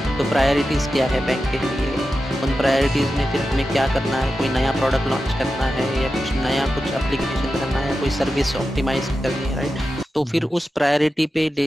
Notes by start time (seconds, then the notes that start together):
0.04 D2 D3 A3 B3 D4 B4, kick, ride
0.22 A2 D3 A3 D4, snare
0.39 D2 D3 A3 D4 D5, kick, ride
0.57 D2 D3 A3 D4 E4 E5, snare
0.74 D2 D3 A3 D4 D5, kick, ride
0.92 D2 D3 A3 D4, snare
1.09 B1 D3 A3 D4 F#4 F#5, kick, ride
1.26 D3 A3 D4, snare
1.43 C2 C3 G3 C4 G4 G5, kick, ride
1.59 C2 C3 G3 C4, snare
1.63 D4 D5
1.78 C2 C3 G3 C4, kick, ride
1.94 C2 C3 G3 C4, snare
1.98 D4 D5
2.12 C2 C3 G3 C4, kick, ride
2.17 C5
2.29 C3 G3 C4, snare
2.47 C2 C3 G3 B3 C4 B4, kick, ride
2.63 C2 C3 G3 C4, snare
2.81 A1 A2 E3 A3 E4 E5, kick, crash
2.99 E2 A2 E3 A3, snare
3.15 A1 A2 E3 A3 G4 G5, kick, ride
3.33 A1 A2 E3 A3 A4 A5, snare
3.51 A1 A2 E3 A3 G4 G5, kick, ride
3.68 A1 A2 E3 A3, snare
3.87 A1 A2 E3 A3 A4 A5, kick, ride
4.04 A2 E3 A3, snare
4.21 A1 A2 E3 A3 E5, kick, ride
4.25 E4
4.38 A1 A2 E3 A3, snare
4.55 A1 A2 E3 A3 G4 G5, kick, ride
4.73 A1 A2 E3 A3 A5, snare
4.77 A4
4.90 A1 A2 E3 A3, kick, ride
4.94 G4 G5
5.09 A2 E3 A3, snare
5.25 A1 A2 E3 A3 A4, kick, ride
5.29 A5
5.43 C2 A2 E3 A3, snare
5.61 D2 D3 A3 D4 D5, kick, ride
5.78 A2 D3 A3 D4, snare
5.95 D2 D3 A3 D4 E4 E5, kick, ride
6.13 D2 D3 A3 D4 F#4 F#5, snare
6.30 D2 D3 A3 D4, kick, ride
6.48 D2 D3 A3 D4, snare
6.66 D2 D3 A3 D4 D5, kick, ride
6.83 D3 A3 D4 F#4 F#5, snare
6.99 C2 C3 G3 C4 E4 E5, kick, ride
7.18 C2 C3 G3 C4, snare
7.23 D4 D5
7.35 C2 C3 G3 C4, kick, ride
7.48 E4 E5
7.52 C2 C3 G3 C4, snare
7.70 G1 G2 D3 G3 D4 D5, kick, ride
7.88 G2 D3 G3, snare
8.06 G1 G2 D3 G3, kick, snare
8.23 B1 G2 D3 G3, snare
8.41 C2 C3 G3 C4, kick, open hi-hat
8.58 C3 G3, snare
8.75 C2 C3 G3, kick, open hi-hat
8.92 C2 C3 G3 C4, snare
9.10 C2 C3 G3, kick, open hi-hat
9.27 C2 C3 G3 C4, snare
9.44 C2 C3 G3, kick, open hi-hat
9.62 C2 C3 G3, snare
9.79 C2 C3 G3 C4, kick, open hi-hat
9.97 C3 G3, snare